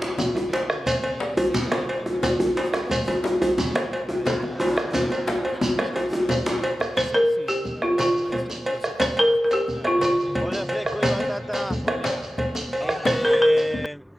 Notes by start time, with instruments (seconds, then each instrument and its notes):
0.01 bombo rim, djembe slap
0.18 bombo low, djembe slap, djembe tone, djembe bass, shekere
0.36 bombo rim, djembe tone
0.53 cowbell, djembe slap
0.70 bombo rim, shekere
0.86 bombo rim, bombo low, cowbell, djembe slap, djembe bass, shekere
1.03 cowbell, djembe tone
1.20 djembe slap
1.37 bombo rim, cowbell, djembe bass
1.54 bombo low, djembe slap, djembe bass, shekere
1.72 bombo rim, cowbell, djembe slap, djembe tone
1.89 cowbell
2.06 bombo rim, djembe slap, djembe tone
2.23 bombo low, cowbell, djembe slap, djembe tone, djembe bass, shekere
2.40 bombo rim, djembe tone, djembe bass
2.57 cowbell, djembe slap
2.73 bombo rim, djembe slap, shekere
2.90 bombo rim, bombo low, cowbell, djembe slap, djembe bass, shekere
3.07 cowbell, djembe tone
3.24 djembe slap, djembe tone
3.42 bombo rim, cowbell, djembe bass
3.58 bombo low, djembe slap, djembe bass, shekere
3.75 bombo rim, cowbell, djembe slap, djembe tone
3.93 cowbell
4.09 bombo rim, djembe slap, djembe tone
4.25 bombo low, cowbell, djembe slap, djembe tone, djembe bass, shekere
4.43 bombo rim, djembe tone
4.60 cowbell, djembe tone
4.68 djembe tone
4.77 bombo rim, djembe slap, shekere
4.93 bombo low, cowbell, djembe tone, djembe bass, shekere
5.10 cowbell, djembe tone, shekere
5.27 bombo rim, djembe slap, djembe tone
5.45 bombo rim, cowbell
5.61 djembe tone, djembe bass, shekere
5.79 bombo rim, cowbell, djembe slap, djembe tone
5.96 bombo rim, cowbell, djembe slap, djembe tone
6.13 bombo rim, djembe tone
6.29 bombo low, cowbell, djembe slap, djembe bass, shekere
6.46 bombo rim, djembe slap, djembe tone, shekere
6.64 cowbell
6.80 bombo rim, djembe slap, shekere
6.97 balafon C5, bombo low, cowbell, djembe slap, djembe bass, shekere
7.14 balafon A#4, bombo rim, cowbell, djembe tone
7.48 balafon G4, cowbell, djembe slap, shekere
7.65 bombo low, djembe slap, djembe bass, shekere
7.82 balafon F4, bombo rim, djembe tone
7.98 balafon F4, bombo rim, cowbell, djembe slap, shekere
8.16 djembe slap, shekere
8.32 bombo rim, bombo low, cowbell, djembe slap, djembe bass
8.50 bombo rim, djembe slap, djembe tone, shekere
8.66 cowbell
8.84 bombo rim, shekere
9.00 balafon C5, bombo low, cowbell, djembe slap, djembe bass, shekere
9.16 balafon A#4, bombo rim, cowbell, djembe tone
9.44 balafon A#4
9.51 balafon G4, cowbell, djembe slap, shekere
9.68 bombo low, djembe slap, djembe bass, shekere
9.84 balafon F4, bombo rim, cowbell, djembe tone
10.01 balafon F4, bombo rim, cowbell, djembe slap, shekere
10.19 djembe slap, shekere
10.35 bombo rim, bombo low, cowbell, djembe slap, djembe bass
10.52 bombo rim, djembe slap, djembe tone, shekere
10.69 cowbell
10.86 bombo rim, shekere
11.03 bombo low, cowbell, djembe slap, djembe bass, shekere
11.19 bombo rim, cowbell, djembe tone
11.53 cowbell, djembe slap, shekere
11.70 bombo low, djembe slap, djembe bass, shekere
11.87 bombo rim, cowbell, djembe tone
12.04 bombo rim, cowbell, djembe slap, shekere
12.23 shekere
12.38 bombo rim, bombo low, cowbell, djembe slap, djembe bass
12.55 bombo rim, djembe slap, djembe tone, shekere
12.73 cowbell
12.89 bombo rim, shekere
13.05 balafon C5, bombo rim, bombo low, cowbell, djembe slap, djembe bass, shekere
13.23 balafon A#4, cowbell, djembe tone
13.33 balafon C5
13.40 balafon A#4, djembe slap
13.57 bombo rim, cowbell, djembe slap, shekere
13.74 bombo low, djembe bass